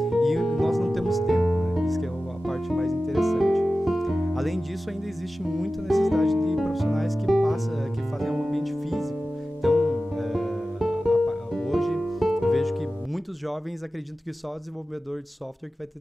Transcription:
Already playing: A#2 D4 G#4 C5
0.12 A#4
0.36 A#3 G#4
0.58 G#2 G4
1.06 G2 G#4
1.29 F2 A4
1.76 D#4
2.45 F4
2.70 D#4
3.15 A3 F4
3.40 G4
3.87 F4
4.07 F2 D#4
5.45 D#4
5.90 A3 G4
6.12 D#4
6.58 C#4
6.80 A2 D4
7.28 G4
7.49 A#2
7.97 C3
8.19 D3 C4 D4 A4
8.92 C4 D4 A4
9.63 G2 A#4
10.11 D4
10.35 F4
10.81 A4
11.06 A#4
11.51 G3 D4
11.74 F4
12.22 A4
12.42 G2 A#4

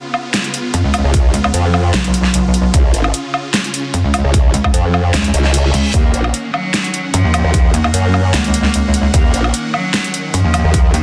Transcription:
Already playing: C#3 B3 F4
0.14 low woodblock
0.34 snare, closed hi-hat
0.44 closed hi-hat
0.54 closed hi-hat
0.74 F2, closed hi-hat
0.84 C#2
0.94 closed hi-hat, low woodblock
1.04 C#2
1.14 kick, closed hi-hat
1.34 C#2, closed hi-hat
1.44 low woodblock
1.54 F2, closed hi-hat
1.74 low woodblock
1.94 B1, snare, closed hi-hat
2.04 closed hi-hat
2.14 closed hi-hat
2.24 snare
2.34 closed hi-hat
2.54 closed hi-hat
2.74 C#2 C#4, kick, closed hi-hat
2.94 G#1, closed hi-hat
3.04 low woodblock
3.14 closed hi-hat
3.34 low woodblock
3.54 snare, closed hi-hat
3.64 closed hi-hat
3.74 closed hi-hat
3.94 F2, closed hi-hat
4.04 C#2
4.14 closed hi-hat, low woodblock
4.24 C#2
4.34 kick, closed hi-hat
4.54 C#2, closed hi-hat
4.64 kick, low woodblock
4.74 F2, closed hi-hat
4.94 low woodblock
5.14 C#2, snare, closed hi-hat, reverse cymbal
5.24 closed hi-hat
5.34 C#2, closed hi-hat
5.44 snare
5.54 closed hi-hat
5.74 C#2, closed hi-hat
5.94 D#2 D#3 A#3, kick, closed hi-hat
6.14 A#1, closed hi-hat
6.24 low woodblock
6.34 closed hi-hat
6.54 F#3, low woodblock
6.74 snare, closed hi-hat
6.84 closed hi-hat
6.94 closed hi-hat
7.14 F#2 F3, closed hi-hat
7.24 D#2
7.34 closed hi-hat, low woodblock
7.44 D#2
7.54 kick, closed hi-hat
7.74 D#2 A#3, closed hi-hat
7.84 low woodblock
7.94 F#2, closed hi-hat
8.14 low woodblock
8.34 C#2 A#3, snare, closed hi-hat
8.44 closed hi-hat
8.54 closed hi-hat
8.64 snare
8.74 closed hi-hat
8.94 closed hi-hat
9.14 D#2 A#3, kick, closed hi-hat
9.34 A#1, closed hi-hat
9.44 low woodblock
9.54 closed hi-hat
9.74 F#3, low woodblock
9.94 snare, closed hi-hat
10.04 closed hi-hat
10.14 closed hi-hat
10.34 F#2 F3, closed hi-hat
10.44 D#2
10.54 closed hi-hat, low woodblock
10.64 D#2
10.74 kick, closed hi-hat
10.94 D#2 D#3, closed hi-hat

